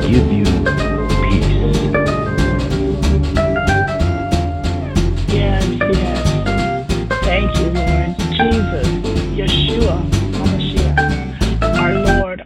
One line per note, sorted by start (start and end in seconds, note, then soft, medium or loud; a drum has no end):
0.00 muted upright bass stroke soft
0.00 kick medium
0.00 snare soft
0.12 0.31 D2 medium
0.12 0.34 D3 medium
0.12 0.31 A3 medium
0.12 0.34 A3 medium
0.12 0.31 C4 medium
0.12 0.34 C4 medium
0.12 0.31 D4 medium
0.12 0.31 F#4 medium
0.12 0.34 F#4 medium
0.12 0.31 A4 medium
0.12 0.34 A4 medium
0.12 brush sweep medium
0.12 snare soft
0.33 muted upright bass stroke soft
0.44 0.76 C2 medium
0.44 0.56 D3 medium
0.44 0.56 A3 medium
0.44 0.57 C4 medium
0.44 0.57 F#4 medium
0.44 0.57 A4 medium
0.44 snare medium
0.44 hi-hat pedal soft
0.65 0.77 C5 medium
0.65 snare soft
0.77 1.08 A1 medium
0.77 0.98 D3 medium
0.77 0.98 A3 soft
0.77 0.98 C4 medium
0.77 0.98 F#4 medium
0.77 0.99 A4 soft
0.77 0.98 D#5 loud
0.77 brush sweep soft
0.77 snare soft
0.98 1.28 C5 medium
1.09 1.41 F#1 medium
1.09 1.21 D3 medium
1.09 1.21 A3 medium
1.09 1.21 C4 medium
1.09 1.21 F#4 medium
1.09 1.21 A4 medium
1.09 snare medium
1.09 hi-hat pedal medium
1.30 snare soft
1.41 1.73 G1 medium
1.41 1.63 D3 medium
1.41 1.63 F3 medium
1.41 1.63 A#3 medium
1.41 1.63 D4 medium
1.41 1.63 G4 medium
1.41 brush sweep soft
1.41 snare soft
1.61 1.92 A#3 medium
1.61 1.92 D4 medium
1.61 1.92 F4 medium
1.61 1.92 G4 medium
1.61 1.92 A#4 medium
1.73 1.93 A1 medium
1.73 1.85 D3 medium
1.73 1.85 F3 medium
1.73 1.85 A#3 medium
1.73 1.86 D4 medium
1.73 1.86 G4 medium
1.73 snare medium
1.73 hi-hat pedal medium
1.93 2.04 A#3 medium
1.93 2.05 D4 medium
1.93 2.05 F4 medium
1.93 2.05 G4 medium
1.93 2.05 A#4 medium
1.93 2.06 D5 medium
1.93 muted upright bass stroke soft
2.06 2.37 A#1 medium
2.06 2.27 D3 medium
2.06 2.27 F3 medium
2.06 2.27 A#3 soft
2.06 2.28 D4 medium
2.06 2.28 G4 medium
2.06 2.27 D#5 medium
2.06 brush sweep medium
2.06 snare soft
2.26 2.56 C5 medium
2.38 2.69 B1 loud
2.38 2.49 D3 medium
2.38 2.50 F3 medium
2.38 2.50 A#3 medium
2.38 2.50 D4 medium
2.38 2.50 G4 medium
2.38 snare medium
2.38 hi-hat pedal medium
2.58 snare soft
2.70 3.02 C2 medium
2.70 2.91 C3 medium
2.70 2.91 G3 medium
2.70 2.91 A#3 medium
2.70 2.92 E4 medium
2.70 2.92 G4 medium
2.70 brush sweep soft
2.70 snare soft
3.02 3.34 D2 medium
3.02 3.14 C3 medium
3.02 3.14 G3 medium
3.02 3.14 A#3 medium
3.02 3.14 E4 medium
3.02 3.14 G4 medium
3.02 snare medium
3.02 hi-hat pedal medium
3.23 snare soft
3.34 3.66 E2 medium
3.34 3.56 C3 soft
3.34 3.56 G3 medium
3.34 3.56 A#3 medium
3.34 3.56 E4 medium
3.34 3.56 G4 medium
3.34 3.56 E5 medium
3.34 brush sweep soft
3.34 snare soft
3.56 3.67 F5 medium
3.67 3.86 G2 medium
3.67 3.78 C3 medium
3.67 3.79 G3 medium
3.67 3.79 A#3 medium
3.67 3.79 E4 medium
3.67 3.79 G4 medium
3.67 3.88 G5 medium
3.67 snare medium
3.67 hi-hat pedal medium
3.87 3.99 E5 medium
3.87 muted upright bass stroke soft
3.87 snare soft
3.99 4.19 F2 medium
3.99 4.20 F3 medium
3.99 4.21 C4 medium
3.99 4.21 E4 medium
3.99 4.21 A4 medium
3.99 4.93 F5 medium
3.99 brush sweep soft
3.99 snare soft
4.20 muted upright bass stroke soft
4.31 4.63 E2 medium
4.31 4.43 F3 medium
4.31 4.43 C4 medium
4.31 4.43 E4 medium
4.31 4.43 A4 medium
4.31 snare medium
4.31 hi-hat pedal soft
4.63 4.95 F2 medium
4.63 4.85 F3 medium
4.63 4.85 C4 medium
4.63 4.85 E4 medium
4.63 4.85 A4 medium
4.63 brush sweep soft
4.63 snare soft
4.95 5.27 F1 loud
4.95 5.07 F3 medium
4.95 5.07 C4 medium
4.95 5.07 E4 medium
4.95 5.08 A4 medium
4.95 snare medium
4.95 hi-hat pedal medium
5.16 snare soft
5.28 5.60 G1 medium
5.28 5.49 D3 medium
5.28 5.49 F3 medium
5.28 5.49 B3 medium
5.28 5.49 D4 medium
5.28 5.50 G4 medium
5.28 brush sweep medium
5.28 snare soft
5.60 5.92 A1 medium
5.60 5.72 D3 medium
5.60 5.72 F3 medium
5.60 5.72 B3 medium
5.60 5.72 D4 medium
5.60 5.72 G4 medium
5.60 snare medium
5.60 hi-hat pedal medium
5.81 5.92 G3 medium
5.81 5.92 B3 medium
5.81 5.92 D4 medium
5.81 5.92 F4 medium
5.81 5.92 G4 medium
5.81 5.93 D5 medium
5.92 6.24 B1 medium
5.92 6.14 D3 medium
5.92 6.14 F3 medium
5.92 6.14 B3 medium
5.92 6.14 D4 medium
5.92 6.14 G4 medium
5.92 6.43 D#5 medium
5.92 brush sweep soft
5.92 snare soft
6.04 snare soft
6.14 snare soft
6.24 6.56 G1 medium
6.24 6.36 D3 medium
6.24 6.36 F3 medium
6.24 6.37 B3 medium
6.24 6.37 D4 medium
6.24 6.37 G4 medium
6.24 snare medium
6.24 hi-hat pedal medium
6.45 6.56 G3 medium
6.45 6.56 A#3 medium
6.45 6.56 C4 medium
6.45 6.56 F4 medium
6.45 6.57 G4 medium
6.45 6.76 F5 loud
6.45 snare soft
6.57 6.89 C2 medium
6.57 6.78 C3 medium
6.57 6.79 F3 medium
6.57 6.79 A#3 medium
6.57 6.79 F4 medium
6.57 6.79 G4 medium
6.57 brush sweep medium
6.57 snare soft
6.89 7.21 A1 medium
6.89 7.01 C3 medium
6.89 7.01 F3 medium
6.89 7.01 A#3 medium
6.89 7.01 F4 medium
6.89 7.01 G4 medium
6.89 snare medium
6.89 hi-hat pedal medium
7.10 7.22 C5 medium
7.10 snare soft
7.22 7.53 A#1 medium
7.22 7.43 C3 medium
7.22 7.43 F3 medium
7.22 7.44 A#3 medium
7.22 7.44 F4 medium
7.22 7.44 G4 medium
7.22 7.72 D#5 medium
7.22 brush sweep medium
7.22 snare soft
7.54 7.85 C2 medium
7.54 7.66 C3 medium
7.54 7.66 F3 medium
7.54 7.66 A#3 medium
7.54 7.66 F4 medium
7.54 7.66 G4 medium
7.54 snare medium
7.54 hi-hat pedal medium
7.74 8.05 F5 medium
7.74 snare soft
7.87 8.05 D2 medium
7.87 8.07 D3 medium
7.87 8.08 F3 medium
7.87 8.08 C4 medium
7.87 8.08 D4 medium
7.87 8.08 A4 medium
7.87 brush sweep medium
7.87 snare soft
8.07 muted upright bass stroke soft
8.19 8.50 E2 medium
8.19 8.30 D3 medium
8.19 8.30 F3 medium
8.19 8.30 C4 medium
8.19 8.31 D4 medium
8.19 8.31 A4 medium
8.19 snare medium
8.19 hi-hat pedal soft
8.39 8.50 A3 medium
8.39 8.50 C4 medium
8.39 8.50 D4 medium
8.39 8.50 F4 medium
8.39 8.50 A4 medium
8.39 8.51 G5 medium
8.51 8.82 F2 medium
8.51 8.72 D3 medium
8.51 8.72 F3 medium
8.51 8.72 C4 medium
8.51 8.73 D4 medium
8.51 8.73 A4 medium
8.51 8.72 F5 medium
8.51 brush sweep medium
8.51 snare soft
8.82 9.14 G2 loud
8.82 8.95 D3 medium
8.82 8.95 F3 medium
8.82 8.95 C4 medium
8.82 8.95 D4 medium
8.82 8.96 A4 medium
8.82 snare medium
8.82 hi-hat pedal medium
9.04 9.14 A3 medium
9.04 9.14 C4 medium
9.04 9.14 E4 medium
9.04 9.14 F4 medium
9.04 9.14 A4 medium
9.04 snare soft
9.15 9.47 F2 medium
9.15 9.36 F3 medium
9.15 9.37 C4 medium
9.15 9.37 E4 medium
9.15 9.37 A4 medium
9.15 brush sweep medium
9.15 snare soft
9.47 9.67 D2 medium
9.47 9.59 F3 medium
9.47 9.59 C4 medium
9.47 9.59 E4 medium
9.47 9.59 A4 medium
9.47 snare medium
9.47 hi-hat pedal medium
9.67 9.78 A3 medium
9.67 9.78 C4 medium
9.67 9.79 E4 medium
9.67 9.78 F4 medium
9.67 9.79 A4 medium
9.67 muted upright bass stroke soft
9.67 snare soft
9.80 10.11 E2 medium
9.80 10.01 F3 medium
9.80 10.01 C4 medium
9.80 10.01 E4 medium
9.80 10.01 A4 medium
9.80 brush sweep soft
9.80 snare soft
10.12 10.43 G2 medium
10.12 10.23 F3 medium
10.12 10.24 C4 medium
10.12 10.24 E4 medium
10.12 10.24 A4 medium
10.12 snare medium
10.12 hi-hat pedal medium
10.32 10.43 A3 medium
10.32 10.43 C4 medium
10.32 10.44 D4 medium
10.32 10.44 F#4 medium
10.32 10.44 C5 medium
10.32 snare soft
10.44 10.75 F#2 medium
10.44 10.65 C3 medium
10.44 10.65 F#3 medium
10.44 10.65 A3 medium
10.44 10.66 D4 medium
10.44 10.66 F#4 medium
10.44 brush sweep soft
10.44 snare soft
10.76 11.08 D2 medium
10.76 10.88 C3 medium
10.76 10.88 F#3 medium
10.76 10.88 A3 medium
10.76 10.88 D4 medium
10.76 10.89 F#4 medium
10.76 snare medium
10.76 hi-hat pedal medium
10.97 11.08 A3 medium
10.97 11.08 C4 medium
10.97 11.08 D4 medium
10.97 11.08 F#4 medium
10.97 11.08 A4 medium
10.97 11.09 G5 loud
10.97 snare soft
11.08 11.40 C2 medium
11.08 11.29 C3 medium
11.08 11.30 F#3 medium
11.08 11.30 A3 medium
11.08 11.30 D4 medium
11.08 11.30 F#4 medium
11.08 11.22 F#5 medium
11.08 brush sweep soft
11.08 snare soft
11.41 11.72 A1 medium
11.41 11.52 C3 medium
11.41 11.52 F#3 medium
11.41 11.52 A3 medium
11.41 11.53 D4 medium
11.41 11.53 F#4 medium
11.41 snare medium
11.41 hi-hat pedal medium
11.61 11.72 G3 medium
11.61 11.72 B3 medium
11.61 11.72 D4 medium
11.61 11.72 F4 medium
11.61 11.72 A4 medium
11.61 11.73 E5 loud
11.61 snare soft
11.73 12.04 G1 medium
11.73 11.94 D3 medium
11.73 11.94 F3 medium
11.73 11.94 B3 medium
11.73 11.94 D4 medium
11.73 11.94 G4 medium
11.73 11.94 F5 loud
11.73 brush sweep medium
11.73 snare soft
11.95 12.06 E5 loud
12.05 12.26 F1 medium
12.05 12.16 D3 medium
12.05 12.17 F3 medium
12.05 12.17 B3 medium
12.05 12.17 D4 medium
12.05 12.17 G4 medium
12.05 12.26 G5 medium
12.05 snare medium
12.05 hi-hat pedal medium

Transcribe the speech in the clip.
give you peace. Yes, yes. Thank you, Lord. Jesus, Yeshua, HaMashiach, our Lord,